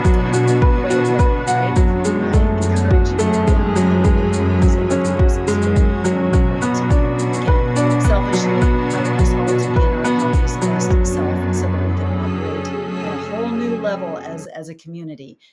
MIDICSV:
0, 0, Header, 1, 5, 480
1, 0, Start_track
1, 0, Key_signature, 3, "minor"
1, 0, Tempo, 571429
1, 1478, Time_signature, 4, 2, 24, 8
1, 12142, End_track
2, 0, Start_track
2, 0, Title_t, "Ambient pad"
2, 0, Program_c, 0, 92
2, 0, Note_on_c, 0, 59, 83
2, 0, Note_on_c, 0, 62, 72
2, 0, Note_on_c, 0, 66, 86
2, 1446, Note_off_c, 0, 62, 0
2, 1446, Note_off_c, 0, 66, 0
2, 1447, Note_off_c, 0, 59, 0
2, 1481, Note_on_c, 0, 54, 80
2, 1481, Note_on_c, 0, 61, 71
2, 1481, Note_on_c, 0, 68, 70
2, 3381, Note_off_c, 0, 68, 0
2, 3403, Note_on_c, 0, 66, 70
2, 5286, Note_off_c, 0, 54, 0
2, 5286, Note_off_c, 0, 61, 0
2, 5323, Note_on_c, 0, 59, 74
2, 5323, Note_on_c, 0, 62, 71
2, 9127, Note_off_c, 0, 59, 0
2, 9127, Note_off_c, 0, 62, 0
2, 9127, Note_off_c, 0, 66, 0
2, 9161, Note_on_c, 0, 54, 72
2, 9161, Note_on_c, 0, 68, 64
2, 9161, Note_on_c, 0, 69, 81
2, 9163, Note_on_c, 0, 61, 72
2, 11718, Note_off_c, 0, 54, 0
2, 11718, Note_off_c, 0, 68, 0
2, 11718, Note_off_c, 0, 69, 0
2, 11719, Note_off_c, 0, 61, 0
2, 12142, End_track
3, 0, Start_track
3, 0, Title_t, "Upright piano"
3, 0, Program_c, 1, 0
3, 0, Control_c, 1, 64, 127
3, 0, Note_on_c, 1, 54, 90
3, 0, Note_on_c, 1, 59, 81
3, 0, Note_on_c, 1, 62, 86
3, 0, Note_on_c, 1, 71, 69
3, 37, Note_off_c, 1, 54, 0
3, 37, Note_on_c, 1, 54, 65
3, 175, Note_off_c, 1, 54, 0
3, 278, Note_on_c, 1, 66, 67
3, 415, Note_off_c, 1, 66, 0
3, 518, Note_off_c, 1, 71, 0
3, 518, Note_on_c, 1, 71, 72
3, 746, Note_off_c, 1, 71, 0
3, 757, Note_on_c, 1, 66, 81
3, 985, Note_off_c, 1, 66, 0
3, 999, Note_on_c, 1, 71, 69
3, 1227, Note_off_c, 1, 71, 0
3, 1239, Note_on_c, 1, 78, 63
3, 1467, Note_off_c, 1, 78, 0
3, 1481, Note_on_c, 1, 54, 80
3, 1490, Control_c, 1, 64, 0
3, 1491, Note_off_c, 1, 59, 0
3, 1494, Note_off_c, 1, 62, 0
3, 1640, Control_c, 1, 64, 127
3, 1708, Note_off_c, 1, 54, 0
3, 1722, Note_on_c, 1, 56, 64
3, 1948, Note_off_c, 1, 56, 0
3, 1961, Note_on_c, 1, 57, 69
3, 2188, Note_off_c, 1, 57, 0
3, 2440, Note_on_c, 1, 66, 66
3, 2667, Note_off_c, 1, 66, 0
3, 2677, Note_on_c, 1, 57, 88
3, 2906, Note_off_c, 1, 57, 0
3, 2918, Note_on_c, 1, 56, 84
3, 3146, Note_off_c, 1, 56, 0
3, 3157, Note_on_c, 1, 54, 89
3, 3385, Note_off_c, 1, 54, 0
3, 3397, Note_on_c, 1, 56, 81
3, 3626, Note_off_c, 1, 56, 0
3, 3879, Note_on_c, 1, 54, 61
3, 4015, Note_off_c, 1, 54, 0
3, 4120, Note_on_c, 1, 61, 66
3, 4256, Note_off_c, 1, 61, 0
3, 4360, Note_on_c, 1, 66, 68
3, 4587, Note_off_c, 1, 66, 0
3, 4600, Note_on_c, 1, 56, 89
3, 4827, Note_off_c, 1, 56, 0
3, 5076, Note_on_c, 1, 54, 78
3, 5305, Note_off_c, 1, 54, 0
3, 5317, Note_on_c, 1, 54, 86
3, 5329, Control_c, 1, 64, 0
3, 5481, Control_c, 1, 64, 127
3, 5546, Note_off_c, 1, 54, 0
3, 5559, Note_on_c, 1, 59, 68
3, 5787, Note_off_c, 1, 59, 0
3, 5798, Note_on_c, 1, 62, 65
3, 6026, Note_off_c, 1, 62, 0
3, 6281, Note_on_c, 1, 71, 69
3, 6508, Note_off_c, 1, 71, 0
3, 6520, Note_on_c, 1, 62, 81
3, 6747, Note_off_c, 1, 62, 0
3, 6758, Note_on_c, 1, 59, 82
3, 6986, Note_off_c, 1, 59, 0
3, 6997, Note_on_c, 1, 54, 86
3, 7226, Note_off_c, 1, 54, 0
3, 7239, Note_on_c, 1, 59, 80
3, 7466, Note_off_c, 1, 59, 0
3, 7719, Note_on_c, 1, 54, 65
3, 7855, Note_off_c, 1, 54, 0
3, 7960, Note_on_c, 1, 66, 64
3, 8096, Note_off_c, 1, 66, 0
3, 8198, Note_on_c, 1, 71, 67
3, 8426, Note_off_c, 1, 71, 0
3, 8436, Note_on_c, 1, 59, 83
3, 8665, Note_off_c, 1, 59, 0
3, 8917, Note_on_c, 1, 54, 78
3, 9146, Note_off_c, 1, 54, 0
3, 9158, Note_on_c, 1, 54, 69
3, 9170, Control_c, 1, 64, 0
3, 9327, Control_c, 1, 64, 127
3, 9382, Note_off_c, 1, 54, 0
3, 12142, End_track
4, 0, Start_track
4, 0, Title_t, "Cello section"
4, 0, Program_c, 2, 48
4, 0, Note_on_c, 2, 47, 89
4, 1456, Note_off_c, 2, 47, 0
4, 1482, Note_on_c, 2, 42, 83
4, 5296, Note_off_c, 2, 42, 0
4, 5322, Note_on_c, 2, 47, 80
4, 9136, Note_off_c, 2, 47, 0
4, 9160, Note_on_c, 2, 42, 82
4, 10565, Note_off_c, 2, 42, 0
4, 12142, End_track
5, 0, Start_track
5, 0, Title_t, "Drums"
5, 42, Note_on_c, 9, 36, 94
5, 42, Note_on_c, 9, 82, 40
5, 126, Note_off_c, 9, 36, 0
5, 126, Note_off_c, 9, 82, 0
5, 282, Note_on_c, 9, 82, 57
5, 366, Note_off_c, 9, 82, 0
5, 402, Note_on_c, 9, 82, 38
5, 486, Note_off_c, 9, 82, 0
5, 521, Note_on_c, 9, 36, 100
5, 605, Note_off_c, 9, 36, 0
5, 762, Note_on_c, 9, 82, 55
5, 846, Note_off_c, 9, 82, 0
5, 883, Note_on_c, 9, 82, 23
5, 967, Note_off_c, 9, 82, 0
5, 1002, Note_on_c, 9, 36, 88
5, 1002, Note_on_c, 9, 82, 38
5, 1086, Note_off_c, 9, 36, 0
5, 1086, Note_off_c, 9, 82, 0
5, 1240, Note_on_c, 9, 82, 57
5, 1324, Note_off_c, 9, 82, 0
5, 1480, Note_on_c, 9, 82, 39
5, 1482, Note_on_c, 9, 36, 91
5, 1564, Note_off_c, 9, 82, 0
5, 1566, Note_off_c, 9, 36, 0
5, 1721, Note_on_c, 9, 82, 53
5, 1805, Note_off_c, 9, 82, 0
5, 1962, Note_on_c, 9, 36, 84
5, 1962, Note_on_c, 9, 82, 37
5, 2046, Note_off_c, 9, 36, 0
5, 2046, Note_off_c, 9, 82, 0
5, 2201, Note_on_c, 9, 82, 53
5, 2285, Note_off_c, 9, 82, 0
5, 2322, Note_on_c, 9, 82, 35
5, 2406, Note_off_c, 9, 82, 0
5, 2442, Note_on_c, 9, 36, 90
5, 2526, Note_off_c, 9, 36, 0
5, 2682, Note_on_c, 9, 82, 55
5, 2766, Note_off_c, 9, 82, 0
5, 2800, Note_on_c, 9, 82, 24
5, 2884, Note_off_c, 9, 82, 0
5, 2922, Note_on_c, 9, 36, 83
5, 2922, Note_on_c, 9, 82, 35
5, 3006, Note_off_c, 9, 36, 0
5, 3006, Note_off_c, 9, 82, 0
5, 3161, Note_on_c, 9, 82, 58
5, 3245, Note_off_c, 9, 82, 0
5, 3400, Note_on_c, 9, 82, 35
5, 3402, Note_on_c, 9, 36, 90
5, 3484, Note_off_c, 9, 82, 0
5, 3486, Note_off_c, 9, 36, 0
5, 3641, Note_on_c, 9, 82, 48
5, 3725, Note_off_c, 9, 82, 0
5, 3882, Note_on_c, 9, 36, 86
5, 3883, Note_on_c, 9, 82, 33
5, 3966, Note_off_c, 9, 36, 0
5, 3967, Note_off_c, 9, 82, 0
5, 4121, Note_on_c, 9, 82, 46
5, 4205, Note_off_c, 9, 82, 0
5, 4240, Note_on_c, 9, 82, 35
5, 4324, Note_off_c, 9, 82, 0
5, 4362, Note_on_c, 9, 36, 87
5, 4446, Note_off_c, 9, 36, 0
5, 4601, Note_on_c, 9, 82, 49
5, 4685, Note_off_c, 9, 82, 0
5, 4723, Note_on_c, 9, 82, 23
5, 4807, Note_off_c, 9, 82, 0
5, 4842, Note_on_c, 9, 36, 79
5, 4842, Note_on_c, 9, 82, 33
5, 4926, Note_off_c, 9, 36, 0
5, 4926, Note_off_c, 9, 82, 0
5, 5082, Note_on_c, 9, 82, 53
5, 5166, Note_off_c, 9, 82, 0
5, 5322, Note_on_c, 9, 36, 85
5, 5322, Note_on_c, 9, 82, 33
5, 5406, Note_off_c, 9, 36, 0
5, 5406, Note_off_c, 9, 82, 0
5, 5561, Note_on_c, 9, 82, 48
5, 5645, Note_off_c, 9, 82, 0
5, 5801, Note_on_c, 9, 36, 81
5, 5802, Note_on_c, 9, 82, 33
5, 5885, Note_off_c, 9, 36, 0
5, 5886, Note_off_c, 9, 82, 0
5, 6042, Note_on_c, 9, 82, 50
5, 6126, Note_off_c, 9, 82, 0
5, 6162, Note_on_c, 9, 82, 33
5, 6246, Note_off_c, 9, 82, 0
5, 6281, Note_on_c, 9, 36, 85
5, 6365, Note_off_c, 9, 36, 0
5, 6521, Note_on_c, 9, 82, 46
5, 6605, Note_off_c, 9, 82, 0
5, 6640, Note_on_c, 9, 82, 22
5, 6724, Note_off_c, 9, 82, 0
5, 6759, Note_on_c, 9, 82, 32
5, 6761, Note_on_c, 9, 36, 78
5, 6843, Note_off_c, 9, 82, 0
5, 6845, Note_off_c, 9, 36, 0
5, 7000, Note_on_c, 9, 82, 53
5, 7084, Note_off_c, 9, 82, 0
5, 7240, Note_on_c, 9, 82, 32
5, 7241, Note_on_c, 9, 36, 85
5, 7324, Note_off_c, 9, 82, 0
5, 7325, Note_off_c, 9, 36, 0
5, 7480, Note_on_c, 9, 82, 49
5, 7564, Note_off_c, 9, 82, 0
5, 7601, Note_on_c, 9, 82, 23
5, 7685, Note_off_c, 9, 82, 0
5, 7721, Note_on_c, 9, 82, 35
5, 7722, Note_on_c, 9, 36, 76
5, 7805, Note_off_c, 9, 82, 0
5, 7806, Note_off_c, 9, 36, 0
5, 7963, Note_on_c, 9, 82, 49
5, 8047, Note_off_c, 9, 82, 0
5, 8082, Note_on_c, 9, 82, 32
5, 8166, Note_off_c, 9, 82, 0
5, 8201, Note_on_c, 9, 36, 85
5, 8285, Note_off_c, 9, 36, 0
5, 8444, Note_on_c, 9, 82, 48
5, 8528, Note_off_c, 9, 82, 0
5, 8562, Note_on_c, 9, 82, 22
5, 8646, Note_off_c, 9, 82, 0
5, 8681, Note_on_c, 9, 36, 74
5, 8683, Note_on_c, 9, 82, 32
5, 8765, Note_off_c, 9, 36, 0
5, 8767, Note_off_c, 9, 82, 0
5, 8921, Note_on_c, 9, 82, 51
5, 9005, Note_off_c, 9, 82, 0
5, 9160, Note_on_c, 9, 36, 89
5, 9244, Note_off_c, 9, 36, 0
5, 12142, End_track
0, 0, End_of_file